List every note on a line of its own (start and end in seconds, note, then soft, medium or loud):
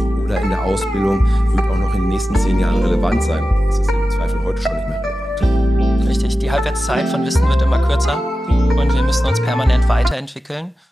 0.00 1.15 A1 loud
0.00 2.32 G3 medium
0.00 2.36 A3 medium
0.00 2.36 C4 medium
0.00 2.36 E4 medium
0.00 0.36 G4 medium
0.00 2.37 A4 medium
0.36 0.43 G#4 medium
0.43 0.81 A4 medium
0.81 1.57 G4 medium
1.19 2.31 A1 medium
1.58 2.34 G4 medium
2.32 3.13 G1 loud
2.32 2.65 G3 medium
2.32 2.66 A#3 medium
2.32 2.66 D4 medium
2.32 2.67 F4 medium
2.32 2.90 A#4 medium
2.37 2.67 A#4 medium
2.71 3.98 G3 medium
2.71 3.98 A#3 medium
2.71 3.99 D4 medium
2.71 3.99 F4 medium
2.75 2.81 B4 medium
2.82 4.03 C5 medium
2.90 3.11 A4 medium
3.12 3.48 D2 medium
3.12 3.88 G4 medium
3.50 5.38 G1 loud
3.89 4.65 A#4 medium
4.65 5.01 E5 loud
5.04 5.43 D5 medium
5.40 6.92 A1 loud
5.40 5.73 G3 medium
5.40 5.73 A3 medium
5.40 5.74 C4 medium
5.40 5.74 E4 medium
5.40 6.61 G4 medium
5.45 5.75 G4 medium
5.79 6.95 G3 medium
5.79 6.96 A3 medium
5.79 6.95 C4 medium
5.79 6.97 E4 medium
5.83 6.97 G4 medium
6.58 6.90 A4 medium
6.90 6.96 F#4 medium
6.94 8.21 F3 medium
6.94 7.02 G#3 medium
6.94 8.22 C4 medium
6.94 7.69 G4 medium
6.94 8.22 E5 medium
6.98 8.24 A3 medium
6.98 8.23 G4 medium
7.35 8.08 C2 loud
7.35 7.88 C5 medium
7.73 8.27 F4 medium
7.88 8.04 A#4 medium
8.05 8.12 G#4 medium
8.13 8.70 A4 medium
8.48 9.29 A#1 loud
8.48 9.75 F3 medium
8.48 9.75 A#3 medium
8.48 9.76 C4 medium
8.48 9.76 D4 medium
8.52 8.58 G#4 medium
8.59 9.80 A4 medium
8.70 8.89 A#4 medium
8.89 9.27 C5 medium
9.27 9.64 A#2 loud
9.27 9.47 A#4 medium
9.47 9.66 A4 medium
9.65 10.11 A#1 loud
9.65 10.05 G4 medium
10.05 10.11 F4 medium